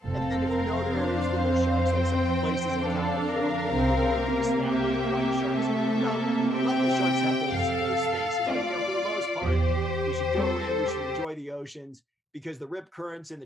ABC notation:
X:1
M:4/4
L:1/8
Q:1/4=64
K:F
V:1 name="Violin section"
f4 g2 f2- | f2 e2 e2 [eg]2 | f2 d2 c4 |]
V:2 name="Cello section"
F,,8 | C,8 | A2 F2 G2 A G |]
V:3 name="Violin section"
A B c4 A B- | B2 G G A2 G2 | z2 [CF]2 z2 [CG]2 |]
V:4 name="Viola section"
C2 D C3 D2 | C B,3 A, B, C2 | z2 [A,C]2 z2 [G,C]2 |]
V:5 name="Double bass section" clef=bass
F,,,2 z6 | C,,2 z6 | F,,2 z2 E,,2 z2 |]